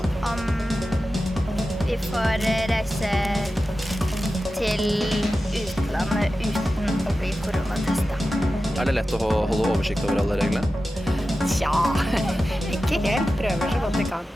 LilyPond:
<<
  \new Staff \with { instrumentName = "Synth stab" } { \time 4/4 \key fis \minor \tempo 4 = 136 r1 | r1 | r1 | r4 <fis a cis'>8 r16 <fis a cis'>16 r8. <fis a cis'>16 r8 <fis a cis'>16 r16 |
r4 <fis a cis'>8 r16 <fis a cis'>16 r8. <fis a cis'>16 <fis a cis'>16 r8. | r4 <fis a cis'>8 r16 <fis a cis'>16 r8. <fis a cis'>16 r8 <fis a cis'>16 r16 | r4 <fis a cis'>8 r16 <fis a cis'>16 r8. <fis a cis'>16 <fis a cis'>16 r8. | r4 <fis a cis'>8 r16 <fis a cis'>16 r8. <fis a cis'>16 r8 <fis a cis'>16 r16 | }
  \new Staff \with { instrumentName = "Ambient pad" } { \clef bass \time 4/4 \key fis \minor fis1~ | fis1~ | fis1 | fis1~ |
fis1~ | fis1~ | fis1~ | fis1 | }
  \new Staff \with { instrumentName = "Synth arpeggio sound" } { \clef bass \time 4/4 \key fis \minor fis16 fis16 e16 fis16 fis'16 gis16 a16 fis16 fis16 fis16 fis16 fis16 fis'16 gis16 a16 fis16 | fis16 fis16 e16 fis16 fis'16 gis16 a16 fis16 fis16 fis16 fis16 fis16 fis'16 gis16 a16 fis16 | fis16 fis16 e16 fis16 fis'16 gis16 a16 fis16 fis16 fis16 fis16 gis16 fis16 e16 gis16 gis16 | fis16 fis16 e16 fis16 fis'16 gis16 a16 fis16 fis16 fis16 a16 fis16 fis'16 gis16 a16 fis16 |
fis16 fis16 e16 fis16 fis'16 gis16 a16 fis16 fis16 fis16 a16 fis16 fis'16 gis16 a16 fis16 | fis16 fis16 e16 fis16 fis'16 gis16 a16 fis16 fis16 fis16 a16 fis16 fis'16 gis16 a16 fis16 | fis16 fis16 e16 fis16 fis'16 gis16 a16 fis16 fis16 fis16 fis16 fis16 fis16 a16 a16 fis16 | fis16 fis16 e16 fis16 fis'16 gis16 a16 gis16 fis16 fis16 a16 fis16 fis'16 gis16 a16 fis16 | }
  \new Staff \with { instrumentName = "Sub bass" } { \clef bass \time 4/4 \key fis \minor r16 fis,,16 fis,,16 fis,,16 r16 fis,,16 fis,,16 fis,,16 r16 fis,,16 fis,,16 fis,,16 r16 fis,,16 fis,,16 fis,,16 | r16 fis,,16 fis,,16 fis,,16 r16 fis,,16 fis,,16 fis,,16 r16 fis,,16 fis,,16 fis,,16 r16 fis,,16 fis,,16 fis,,16 | r16 fis,,16 fis,,16 fis,,16 r16 fis,,16 fis,,16 fis,,16 r16 fis,,16 fis,,16 fis,,16 r16 fis,,16 fis,,16 fis,,16 | r16 fis,,16 fis,,16 fis,,16 r16 fis,,16 fis,,16 fis,,16 r16 fis,,16 fis,,16 fis,,16 r16 fis,,16 fis,,16 fis,,16 |
r16 fis,,16 fis,,16 fis,,16 r16 fis,,16 fis,,16 fis,,16 r16 fis,,16 fis,,16 fis,,16 r16 fis,,16 fis,,16 fis,,16 | r16 fis,,16 fis,,16 fis,,16 r16 fis,,16 fis,,16 fis,,16 r16 fis,,16 fis,,16 fis,,16 r16 fis,,16 fis,,16 fis,,16 | r16 fis,,16 fis,,16 fis,,16 r16 fis,,16 fis,,16 fis,,16 r16 fis,,16 fis,,16 fis,,16 r16 fis,,16 fis,,16 fis,,16 | r16 fis,,16 fis,,16 fis,,16 r16 fis,,16 fis,,16 fis,,16 r16 fis,,16 fis,,16 fis,,16 r16 fis,,16 fis,,16 fis,,16 | }
  \new DrumStaff \with { instrumentName = "Drums" } \drummode { \time 4/4 <hh bd>8 hho16 hh16 <hh bd>16 hho16 <hho toml>16 hh16 <hh bd>8 <hho toml>16 hh16 <hh bd>8 <hho toml>16 hh16 | <hh bd>8 hho16 hh16 <hh bd>8 <hho toml>16 hh16 <hh bd>8 <hho toml>16 hh16 <hh bd>8 <hho toml>16 hh16 | <hh bd>16 toml16 hho16 hh16 <hh bd>16 hho16 <hho toml>16 hh16 hh8 <hho toml>16 hh16 <hh toml>16 sn16 <hho sn toml>16 <hh sn>16 | <cymc hh bd>8 hho16 hh16 <hh bd>8 <hho toml>16 hh16 <hh bd>8 <hho toml>16 hh16 <hh bd>8 <hho toml>16 hh16 |
<hh bd>8 hho16 hh16 <hh bd>16 hho16 <hho toml>16 hh16 <hh bd>8 <hho toml>16 hh16 <hh bd>8 <hho toml>16 hh16 | <hh bd>8 hho16 hh16 <hh bd>8 <hho toml>16 hh16 <hh bd>8 <hho toml>16 hh16 <hh bd>8 <hho toml>16 hh16 | <hh bd>8 hho16 hh16 <hh bd>16 hho16 <hho toml>16 hh16 <hh bd>8 <hho toml>16 hh16 <hh bd>8 <hho toml>16 hh16 | <hh bd>8 hho16 hh16 <hh bd>8 <hho toml>16 hh16 <hh bd>8 <hho toml>16 hh16 <hh bd>8 <hho toml>16 hh16 | }
>>